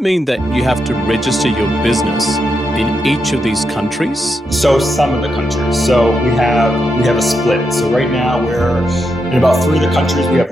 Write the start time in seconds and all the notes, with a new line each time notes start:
0.38 D2 D4 F4 A4 A5
4.47 D2 A3 F4 A4 D5
8.56 F1 F2 A3 C4 F4 A4 C5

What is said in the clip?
mean that you have to register your business in each of these countries? So some of the countries. So we have we have a split. So right now we're in about three of the countries we have